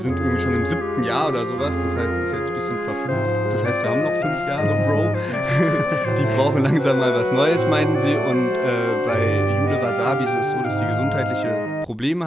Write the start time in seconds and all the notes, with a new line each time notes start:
0.03 F2 C#3 F4 G#4
0.23 F3
0.43 G#3
0.62 C#4
0.80 G#3 G4
0.99 F3
1.18 C#3
1.36 F3
1.56 F2 G#3 G#4
1.75 C#4
1.93 G#3 A#4
2.13 F3
2.32 C#3 G#4
2.50 F3
2.69 G#3
2.88 C#4
3.07 G#2 C3 C5
3.27 F3
3.46 G#3
3.64 C4 D5
3.83 G#3 D#5
4.02 F3
4.21 C3 F5
4.39 F3
4.58 G#2 G#3 D#5
4.76 C4
4.94 G#3
5.12 F3 C5
5.30 C3 D5
5.50 F3
5.67 G#3
5.85 C4
6.05 A2 F#3 F#4 C5
6.23 A3
6.42 C4
6.61 D4
6.79 C4 B4
6.98 A3
7.17 F#3
7.36 A3
7.55 A2 C4 C5
7.75 D4
7.95 C4 D5
8.14 A3
8.33 F#3 C5
8.53 A3
8.71 C4
8.89 D4
9.08 G2 B2 G4 D5
9.27 D3
9.46 G3
9.65 B3 D#5
9.84 G3 F5
10.04 D3
10.25 B2 G5
10.44 D3
10.63 G#2 C3 D#4 F5
10.84 D#3
11.04 G#3
11.24 C4
11.44 G#3 D#5
11.66 D#3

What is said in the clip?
sind irgendwie schon im siebten Jahr oder sowas. Das heißt, ist jetzt ein bisschen verflucht. Das heißt, wir haben noch fünf Jahre, Bro. die brauchen langsam mal was Neues, meinten sie. Und äh, bei Jule Wasabi ist es so, dass sie gesundheitliche Probleme